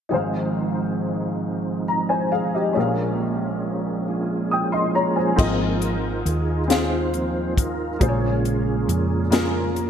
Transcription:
0.09 2.71 G#1 soft
0.09 2.71 G#2 soft
0.09 5.33 F3 soft
0.09 5.33 G#3 soft
0.09 2.72 C4 soft
0.09 2.70 D#4 soft
0.09 2.72 D#4 soft
0.09 1.83 G#4 soft
0.14 1.85 C5 soft
0.14 1.86 F5 soft
1.88 2.09 A#5 soft
2.09 2.31 C5 soft
2.09 2.30 G#5 soft
2.32 2.53 G#4 soft
2.32 2.53 F5 soft
2.55 2.96 G4 soft
2.55 2.96 D#5 soft
2.73 5.35 A#1 soft
2.73 5.35 A#2 soft
2.73 5.36 A#3 soft
2.73 5.33 C#4 soft
2.73 4.07 C#4 soft
2.73 5.34 G#4 soft
2.77 5.35 A#4 soft
2.77 4.50 F5 medium
4.08 5.35 C#4 soft
4.08 5.35 F4 soft
4.08 5.44 G#4 medium
4.51 4.73 G5 soft
4.51 4.72 D#6 soft
4.72 4.94 D#5 soft
4.72 4.93 C6 soft
4.95 5.16 C#5 soft
4.95 5.16 A#5 soft
5.16 5.58 C5 soft
5.16 5.58 G#5 soft
5.36 6.22 G#1 medium
5.36 6.65 G#2 soft
5.36 5.96 F3 soft
5.36 5.97 A#3 soft
5.36 6.58 C4 medium
5.36 5.97 C4 soft
5.36 6.66 D#4 soft
5.36 6.58 F4 medium
5.36 6.66 F4 soft
5.36 6.59 G#4 medium
5.36 6.59 D#5 medium
5.36 kick medium
5.36 crash medium
5.40 6.30 A#4 medium
5.82 closed hi-hat soft
6.26 7.97 D#2 medium
6.26 6.72 G#4 medium
6.26 closed hi-hat soft
6.68 7.89 C4 soft
6.68 7.98 D#4 medium
6.68 7.90 F4 soft
6.68 7.98 F4 medium
6.68 7.90 G#4 soft
6.68 7.54 C5 medium
6.68 7.91 F5 medium
6.68 snare medium
6.68 closed hi-hat medium
7.14 7.54 F3 soft
7.14 7.54 A#3 soft
7.14 7.55 C4 soft
7.14 closed hi-hat soft
7.58 8.03 A#4 medium
7.58 kick medium
7.58 closed hi-hat medium
7.99 8.85 A#1 medium
7.99 9.28 A#2 soft
7.99 9.28 C#3 soft
7.99 9.28 G#3 soft
7.99 9.21 A#3 medium
7.99 9.29 A#3 soft
7.99 9.90 C#4 soft
7.99 9.22 F4 medium
7.99 9.90 F4 soft
7.99 9.22 G#4 medium
7.99 8.08 C5 soft
7.99 kick medium
7.99 closed hi-hat medium
8.08 9.25 C#5 medium
8.45 closed hi-hat soft
8.88 9.90 F2 medium
8.88 closed hi-hat soft
9.30 9.72 C#3 soft
9.30 9.72 G#3 soft
9.30 9.90 A#3 medium
9.30 9.72 C4 soft
9.30 9.90 F4 medium
9.30 9.90 G#4 medium
9.30 9.90 A#4 medium
9.30 snare medium
9.30 closed hi-hat medium
9.76 closed hi-hat soft

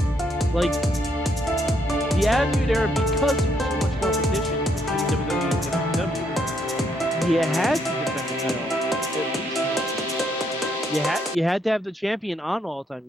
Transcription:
0.00 6.32 D2 medium
0.00 6.32 D3 medium
0.00 0.11 D4 medium
0.00 6.32 D4 medium
0.00 7.19 D4 medium
0.00 6.32 A4 medium
0.00 7.06 A4 medium
0.00 0.30 C5 medium
0.00 0.11 D5 medium
0.00 0.16 G5 medium
0.00 riser medium
0.19 0.43 F4 medium
0.19 0.43 F5 medium
0.19 closed hi-hat medium
0.30 4.00 F5 medium
0.30 closed hi-hat soft
0.41 kick medium
0.41 closed hi-hat medium
0.62 1.39 D4 medium
0.62 1.39 D5 medium
0.62 closed hi-hat medium
0.73 shaker medium
0.83 kick loud
0.83 closed hi-hat medium
0.94 shaker medium
1.05 closed hi-hat medium
1.26 kick medium
1.26 closed hi-hat medium
1.37 shaker soft
1.47 1.71 E4 medium
1.47 1.71 E5 medium
1.47 closed hi-hat soft
1.58 shaker soft
1.68 kick medium
1.68 closed hi-hat medium
1.90 2.13 D4 medium
1.90 2.13 D5 medium
1.90 closed hi-hat medium
2.01 closed hi-hat soft
2.11 kick loud
2.11 closed hi-hat medium
2.22 shaker medium
2.32 2.88 C4 medium
2.32 2.88 C5 medium
2.32 closed hi-hat medium
2.53 kick loud
2.53 closed hi-hat medium
2.75 closed hi-hat medium
2.96 3.52 A3 medium
2.96 3.52 A4 loud
2.96 kick medium
2.96 closed hi-hat medium
3.07 shaker soft
3.17 closed hi-hat soft
3.28 shaker medium
3.39 kick loud
3.39 closed hi-hat medium
3.60 3.83 C4 medium
3.60 3.83 C5 medium
3.60 closed hi-hat soft
3.71 closed hi-hat soft
3.81 kick loud
3.81 closed hi-hat medium
3.88 11.35 E5 medium
4.02 4.79 A3 medium
4.02 4.79 A4 medium
4.02 closed hi-hat medium
4.13 shaker medium
4.24 kick medium
4.24 closed hi-hat medium
4.35 shaker medium
4.45 closed hi-hat medium
4.66 kick medium
4.66 closed hi-hat medium
4.77 shaker medium
4.88 5.11 G3 medium
4.88 5.11 G4 medium
4.88 closed hi-hat soft
4.98 shaker medium
5.09 kick medium
5.09 closed hi-hat medium
5.30 5.54 F3 medium
5.30 5.54 F4 medium
5.30 closed hi-hat soft
5.41 closed hi-hat soft
5.51 kick loud
5.51 closed hi-hat medium
5.62 shaker medium
5.73 6.28 E3 medium
5.73 6.28 E4 medium
5.73 closed hi-hat medium
5.94 kick loud
5.94 closed hi-hat medium
6.15 closed hi-hat soft
6.36 11.35 C2 medium
6.36 11.35 C3 medium
6.36 11.35 C4 medium
6.36 6.92 C4 medium
6.36 11.35 E4 medium
6.36 11.35 G4 medium
6.36 6.92 C5 medium
6.36 kick loud
6.36 closed hi-hat medium
6.47 shaker medium
6.58 closed hi-hat soft
6.69 shaker medium
6.79 11.35 G4 medium
6.79 kick loud
6.79 closed hi-hat medium
7.00 7.20 E4 medium
7.00 7.20 E5 medium
7.00 closed hi-hat soft
7.11 closed hi-hat soft
7.22 7.77 C4 medium
7.22 7.77 C5 medium
7.22 kick loud
7.22 closed hi-hat medium
7.43 closed hi-hat medium
7.54 shaker medium
7.64 kick loud
7.64 closed hi-hat medium
7.75 shaker medium
7.85 8.05 E4 medium
7.85 8.05 E5 medium
7.85 open hi-hat medium
8.07 8.62 C4 medium
8.07 8.62 C5 medium
8.07 kick loud
8.07 closed hi-hat medium
8.18 shaker soft
8.28 closed hi-hat medium
8.39 shaker medium
8.49 kick loud
8.49 closed hi-hat medium
8.70 8.90 E4 medium
8.70 8.90 E5 medium
8.70 closed hi-hat soft
8.81 closed hi-hat soft
8.92 9.47 C4 medium
8.92 9.47 C5 loud
8.92 kick loud
8.92 closed hi-hat medium
9.03 shaker medium
9.13 closed hi-hat medium
9.34 kick loud
9.34 closed hi-hat medium
9.56 9.75 E4 medium
9.56 9.75 E5 medium
9.56 open hi-hat loud
9.77 10.18 C4 medium
9.77 10.18 C5 loud
9.77 kick loud
9.77 closed hi-hat medium
9.88 shaker soft
9.98 kick loud
9.98 closed hi-hat medium
10.09 shaker soft
10.19 10.60 C4 medium
10.19 10.60 C5 medium
10.19 kick loud
10.19 closed hi-hat medium
10.41 kick loud
10.41 closed hi-hat medium
10.52 closed hi-hat soft
10.62 11.03 C4 medium
10.62 11.03 C5 loud
10.62 kick loud
10.62 closed hi-hat medium
10.83 kick loud
10.83 closed hi-hat medium
10.94 shaker medium
11.05 11.35 C4 medium
11.05 11.35 C5 loud
11.05 kick loud
11.05 closed hi-hat medium
11.15 shaker medium
11.26 kick loud
11.26 open hi-hat loud

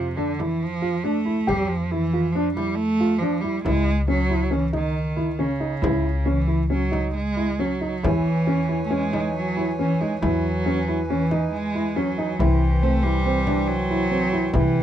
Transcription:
0.00 1.44 F2 medium
0.00 0.18 C3 medium
0.17 0.41 D3 medium
0.17 0.29 D4 medium
0.39 0.64 E3 medium
0.39 0.61 E4 medium
0.39 frame drum soft
0.63 1.07 F3 medium
0.82 0.93 F4 medium
1.04 1.50 A3 medium
1.04 1.15 D4 medium
1.25 1.37 E4 medium
1.47 3.61 F2 medium
1.47 1.70 G3 medium
1.47 1.70 G4 medium
1.47 frame drum medium
1.68 1.92 F3 medium
1.68 frame drum soft
1.91 2.34 E3 medium
1.91 2.02 E4 medium
2.13 2.24 F4 medium
2.32 2.53 F3 medium
2.32 2.46 D4 medium
2.54 2.76 G3 medium
2.54 2.79 E4 medium
2.54 frame drum soft
2.75 3.20 A3 loud
3.00 3.11 F4 medium
3.19 3.43 F3 medium
3.19 3.33 D4 medium
3.41 3.64 G3 medium
3.41 3.54 E4 medium
3.64 5.79 C#2 medium
3.64 4.05 G#3 loud
3.64 3.87 E4 medium
3.64 frame drum medium
4.08 4.55 F#3 medium
4.08 4.19 C#4 medium
4.30 4.41 E4 medium
4.51 4.74 E3 medium
4.51 4.62 C#4 medium
4.73 5.41 D#3 medium
4.73 4.95 D#4 medium
4.73 frame drum soft
5.16 5.28 E4 medium
5.39 6.28 C#3 medium
5.39 5.50 C#4 medium
5.60 5.72 D#4 medium
5.82 7.99 C#2 medium
5.82 6.04 E4 medium
5.82 frame drum medium
6.26 6.70 E3 medium
6.26 6.37 C#4 medium
6.26 frame drum soft
6.47 6.59 E4 medium
6.70 7.12 F#3 medium
6.70 6.81 C#4 medium
6.92 7.14 D#4 medium
6.92 frame drum soft
7.15 7.62 G#3 loud
7.15 frame drum soft
7.36 7.48 E4 medium
7.59 8.05 F#3 medium
7.59 7.71 C#4 medium
7.59 frame drum soft
7.81 7.92 D#4 medium
8.03 10.19 E2 medium
8.03 8.84 E3 medium
8.03 14.82 E3 medium
8.03 8.26 E4 medium
8.03 10.21 C#5 medium
8.03 12.36 G#5 medium
8.03 frame drum medium
8.27 frame drum soft
8.47 8.58 C#4 medium
8.69 8.80 E4 medium
8.85 8.94 A3 medium
8.91 9.35 G#3 medium
8.91 9.02 C#4 medium
9.13 9.35 D#4 medium
9.13 frame drum soft
9.36 9.76 F#3 medium
9.57 9.68 E4 medium
9.79 10.02 E3 medium
9.79 9.90 C#4 medium
10.00 10.21 G#3 medium
10.00 10.12 D#4 medium
10.22 12.35 E2 medium
10.22 11.05 F#3 medium
10.22 10.44 E4 medium
10.22 12.37 B4 medium
10.22 frame drum medium
10.66 10.77 C#4 medium
10.88 10.99 E4 medium
11.09 11.49 E3 medium
11.09 11.21 C#4 medium
11.31 11.53 D#4 medium
11.31 frame drum soft
11.52 11.98 G#3 medium
11.75 11.86 E4 medium
11.96 12.41 F#3 medium
11.96 12.07 C#4 medium
12.18 12.29 D#4 medium
12.39 14.51 C2 medium
12.39 12.84 E3 medium
12.39 12.61 E4 medium
12.39 14.53 C5 medium
12.39 14.82 G5 medium
12.39 frame drum medium
12.61 frame drum soft
12.83 13.05 A3 medium
12.83 12.94 C4 medium
13.03 13.69 G3 medium
13.03 13.15 E4 medium
13.26 13.37 C4 medium
13.47 13.69 D4 medium
13.47 frame drum medium
13.68 14.56 F#3 loud
13.90 14.01 E4 medium
14.11 14.22 C4 medium
14.33 14.44 E4 medium
14.54 14.82 C2 medium
14.54 14.82 E3 medium
14.54 14.76 E4 medium
14.54 14.82 B4 medium
14.54 frame drum medium
14.76 frame drum soft

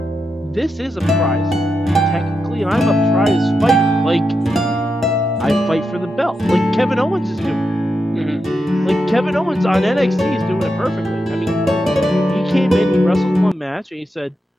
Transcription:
0.00 1.00 E2 medium
0.00 1.02 G3 medium
0.00 1.03 E4 soft
0.00 1.05 C5 loud
1.00 1.85 G2 medium
1.00 1.88 E3 medium
1.06 1.91 D4 medium
1.06 1.50 E5 loud
1.52 1.93 F#5 loud
1.87 2.74 G2 medium
1.87 2.71 E3 medium
1.92 2.78 D4 medium
1.92 2.79 G5 loud
2.71 3.59 A2 medium
2.71 3.61 E3 medium
2.78 3.65 C#4 medium
2.78 3.24 E5 loud
3.26 3.68 F#5 loud
3.60 4.50 A2 medium
3.60 4.45 E3 medium
3.66 4.50 C#4 medium
3.66 4.53 G5 loud
4.46 5.39 A#2 medium
4.50 5.43 A#3 medium
4.50 5.45 D4 medium
4.56 5.00 F5 loud
5.02 5.48 E5 loud
5.40 6.41 A#2 medium
5.40 6.42 G#3 medium
5.46 6.44 F4 medium
5.46 6.45 D5 loud
6.40 7.36 A2 medium
6.40 7.41 F#3 medium
6.46 7.43 D4 soft
6.46 7.44 A4 medium
7.37 8.35 A2 medium
7.37 8.37 E3 soft
7.45 8.39 C#4 medium
8.44 10.16 D3 medium
8.44 8.86 D4 medium
8.44 8.86 F#4 medium
8.67 9.08 F#3 soft
8.89 9.31 D4 soft
8.89 9.73 F#4 medium
8.89 9.72 A4 medium
9.09 9.54 F#3 soft
9.32 9.74 D4 soft
9.55 9.97 F#3 soft
9.74 10.19 D4 soft
9.74 10.16 G4 medium
9.74 10.16 B4 medium
9.98 10.19 F#3 medium
10.19 11.86 A2 medium
10.19 10.60 A4 medium
10.19 10.60 C#5 medium
10.40 11.46 E3 soft
10.61 11.04 G3 soft
10.61 11.44 A4 medium
10.61 11.44 C#5 medium
10.85 11.25 E4 soft
11.05 11.68 G4 soft
11.26 11.86 E4 soft
11.47 11.89 E3 soft
11.47 11.66 C#5 medium
11.47 11.67 E5 medium
11.67 11.89 G3 medium
11.67 11.88 A4 medium
11.67 11.86 C#5 loud
11.86 13.49 D3 medium
11.86 11.95 D5 medium
11.96 12.02 C#5 medium
12.02 12.67 B4 medium
12.02 12.68 D5 medium
12.09 12.49 F#3 medium
12.29 12.70 D4 soft
12.51 12.92 F#3 medium
12.71 13.14 D4 medium
12.71 13.10 F#4 medium
12.71 13.11 B4 medium
12.93 13.34 F#3 medium
13.15 13.52 D4 soft
13.15 13.52 F#4 soft
13.15 13.52 A4 medium
13.35 13.52 F#3 medium

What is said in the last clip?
this is a prize, and technically I'm a prize fighter. Like, I fight for the belt, like Kevin Owens is doing. Mm-hmm. Like Kevin Owens on NXT is doing it perfectly. I mean, he came in, he wrestled one match, and he said,